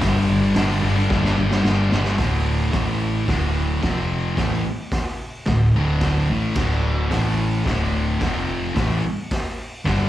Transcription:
0.00 0.26 G1 loud
0.00 0.54 G2 loud
0.00 0.43 D3 loud
0.00 0.40 G3 loud
0.00 kick loud
0.00 snare loud
0.00 open hi-hat medium
0.29 0.53 G1 medium
0.41 0.55 D3 medium
0.41 0.57 G3 medium
0.55 0.80 G1 loud
0.55 0.80 G2 medium
0.55 0.70 D3 loud
0.55 0.67 G3 medium
0.55 snare loud
0.55 open hi-hat medium
0.68 0.82 D3 medium
0.68 0.83 G3 medium
0.82 1.07 G1 medium
0.82 1.23 G2 medium
0.82 0.97 D3 medium
0.82 0.94 G3 medium
0.95 1.24 D3 medium
0.95 1.20 G3 medium
1.10 1.35 G1 loud
1.10 kick loud
1.10 snare medium
1.21 1.36 D3 medium
1.21 1.37 G3 medium
1.21 snare medium
1.35 1.62 G1 loud
1.35 1.61 G2 medium
1.35 1.51 D3 medium
1.35 1.48 G3 medium
1.49 1.63 D3 medium
1.49 1.64 G3 medium
1.49 snare medium
1.63 1.89 G1 medium
1.63 1.89 G2 loud
1.63 1.90 D3 loud
1.63 1.92 G3 loud
1.63 snare medium
1.90 2.17 G1 medium
1.90 2.16 G2 medium
1.90 2.05 D3 medium
1.90 2.02 G3 medium
1.90 snare loud
2.04 2.17 D3 medium
2.04 2.16 G3 medium
2.04 snare loud
2.17 2.69 D1 loud
2.17 2.71 D2 loud
2.17 2.70 A2 loud
2.17 2.72 D3 medium
2.17 kick loud
2.17 snare medium
2.17 open hi-hat medium
2.71 3.24 A1 loud
2.71 3.26 A2 medium
2.71 3.26 E3 medium
2.71 3.26 A3 loud
2.71 kick loud
2.71 snare loud
2.71 open hi-hat medium
3.26 3.79 D1 medium
3.26 3.81 D2 loud
3.26 3.81 A2 loud
3.26 3.82 D3 loud
3.26 kick medium
3.26 snare medium
3.26 open hi-hat soft
3.82 4.33 F1 medium
3.82 4.35 F2 medium
3.82 4.36 C3 medium
3.82 4.36 F3 medium
3.82 kick medium
3.82 snare medium
3.82 open hi-hat soft
4.35 4.62 A1 loud
4.35 4.63 A2 medium
4.35 4.63 E3 loud
4.35 4.64 A3 loud
4.35 kick loud
4.35 snare loud
4.35 open hi-hat medium
4.92 kick loud
4.92 snare loud
4.92 open hi-hat medium
5.45 5.72 D1 medium
5.45 5.68 D2 medium
5.45 5.69 A2 medium
5.45 kick medium
5.45 snare loud
5.45 open hi-hat soft
5.75 6.25 D1 loud
5.75 6.28 D2 medium
5.75 6.29 A2 medium
5.75 6.29 D3 loud
6.01 kick loud
6.01 snare loud
6.01 open hi-hat medium
6.30 6.55 A1 medium
6.30 6.56 A2 medium
6.30 6.56 E3 loud
6.30 6.56 A3 loud
6.55 7.07 D1 loud
6.55 7.10 D2 loud
6.55 7.09 A2 medium
6.55 7.11 D3 loud
6.55 kick loud
6.55 snare loud
6.55 crash medium
7.10 7.62 A1 loud
7.10 7.65 A2 medium
7.10 7.65 E3 medium
7.10 7.65 A3 medium
7.10 kick loud
7.10 snare loud
7.10 open hi-hat medium
7.65 8.17 D1 loud
7.65 8.19 D2 loud
7.65 8.20 A2 loud
7.65 8.20 D3 loud
7.65 kick medium
7.65 snare loud
7.65 open hi-hat medium
8.20 8.72 F1 medium
8.20 8.75 F2 medium
8.20 8.75 C3 medium
8.20 8.75 F3 medium
8.20 kick loud
8.20 snare loud
8.20 open hi-hat medium
8.75 9.01 A1 loud
8.75 9.02 A2 medium
8.75 9.02 E3 loud
8.75 9.03 A3 loud
8.75 kick loud
8.75 snare loud
8.75 open hi-hat medium
9.31 kick loud
9.31 snare loud
9.31 open hi-hat medium
9.85 10.08 G1 loud
9.85 10.08 G2 medium
9.85 10.08 D3 loud
9.85 10.08 G3 loud
9.85 kick loud
9.85 snare loud
9.85 open hi-hat soft

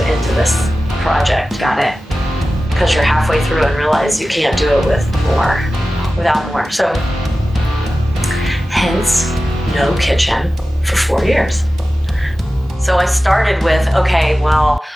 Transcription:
0.00 0.27 A#1 loud
0.00 0.28 A#2 medium
0.00 0.28 F3 medium
0.00 0.28 A#3 loud
0.28 0.58 D1 loud
0.28 0.58 D2 loud
0.28 0.58 A2 loud
0.28 0.59 D3 loud
0.59 0.88 D1 medium
0.59 0.83 D2 medium
0.59 0.84 A2 medium
0.59 ride medium
0.89 1.18 F1 medium
0.89 1.19 F2 medium
0.89 1.19 C3 loud
0.89 1.19 F3 loud
0.89 ride medium
1.20 kick medium
1.20 ride medium
1.51 snare loud
1.51 ride loud
1.81 ride medium
2.11 2.39 F1 loud
2.11 2.40 F2 medium
2.11 2.40 C3 medium
2.11 2.41 F3 loud
2.11 kick medium
2.11 ride loud
2.41 2.69 D1 medium
2.41 2.65 D2 medium
2.41 2.66 A2 medium
2.41 kick medium
2.41 ride medium
2.71 3.00 D1 loud
2.71 3.00 D2 loud
2.71 3.00 A2 loud
2.71 3.01 D3 loud
2.71 kick loud
2.71 ride loud
3.01 3.30 D1 medium
3.01 3.26 D2 medium
3.01 3.26 A2 medium
3.01 ride medium
3.18 snare soft
3.30 3.60 F1 medium
3.30 3.61 F2 loud
3.30 3.61 C3 loud
3.30 3.61 F3 loud
3.30 ride medium
3.62 kick medium
3.62 ride medium
3.93 snare loud
3.93 ride loud
4.22 ride medium
4.52 4.81 F1 loud
4.52 4.82 F2 medium
4.52 4.82 C3 loud
4.52 4.82 F3 loud
4.52 kick medium
4.52 ride loud
4.82 5.12 D1 medium
4.82 5.07 D2 medium
4.82 5.07 A2 medium
4.82 kick medium
4.82 ride medium
5.13 5.42 D1 loud
5.13 5.42 D2 loud
5.13 5.42 A2 loud
5.13 5.43 D3 loud
5.13 kick loud
5.13 crash loud
5.43 5.72 D1 medium
5.43 5.68 D2 medium
5.43 5.68 A2 medium
5.43 ride medium
5.60 snare soft
5.73 6.02 F1 loud
5.73 6.03 F2 loud
5.73 6.03 C3 loud
5.73 6.03 F3 loud
5.73 ride medium
6.05 kick medium
6.05 ride medium
6.34 snare loud
6.34 ride medium
6.65 ride medium
6.94 7.23 F1 loud
6.94 7.24 F2 medium
6.94 7.24 C3 loud
6.94 7.24 F3 medium
6.94 kick medium
6.94 ride loud
7.24 7.53 D1 medium
7.24 7.49 D2 medium
7.24 7.49 A2 medium
7.24 kick medium
7.24 ride medium
7.55 7.84 D1 medium
7.55 7.85 D2 loud
7.55 7.85 A2 loud
7.55 7.85 D3 loud
7.55 kick loud
7.55 ride medium
7.85 8.14 D1 medium
7.85 8.10 D2 medium
7.85 8.10 A2 medium
7.85 ride medium
8.16 8.44 F1 medium
8.16 8.45 F2 loud
8.16 8.46 C3 loud
8.16 8.46 F3 loud
8.16 ride loud
8.46 kick medium
8.46 ride medium
8.76 9.63 E1 medium
8.76 9.66 E2 medium
8.76 9.66 B2 medium
8.76 9.67 E3 medium
8.76 snare loud
8.76 ride loud
9.06 ride medium
9.37 kick medium
9.37 ride loud
9.66 9.95 A#1 loud
9.66 9.97 A#2 medium
9.66 9.97 F3 medium
9.66 9.97 A#3 medium
9.66 snare medium
9.82 snare medium
9.97 10.26 D1 medium
9.97 kick loud
9.97 ride medium
10.27 10.57 D1 medium
10.27 ride medium
10.57 10.87 D1 medium
10.57 ride medium
10.88 11.17 D1 loud
10.88 ride medium
11.18 11.48 D1 medium
11.18 snare medium
11.18 ride medium
11.48 11.78 D1 medium
11.48 ride medium
11.64 snare soft
11.78 12.08 D1 medium
11.78 ride medium
12.09 12.41 D1 medium
12.09 kick medium
12.09 ride medium
12.39 12.69 C2 medium
12.39 kick loud
12.39 ride medium
12.70 12.99 C2 medium
12.70 ride medium
13.00 13.29 C2 medium
13.00 ride medium
13.30 13.59 C2 medium
13.30 ride medium
13.61 13.90 C2 medium
13.61 snare loud
13.61 ride medium
13.91 14.20 C2 medium
13.91 ride medium
14.21 14.51 C2 medium
14.21 ride medium
14.52 14.78 G1 medium
14.52 kick medium
14.52 ride medium

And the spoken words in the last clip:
into this project Got it. because you're halfway through and realize you can't do it with more, without more. So Hence, no kitchen for four years. So I started with okay, well,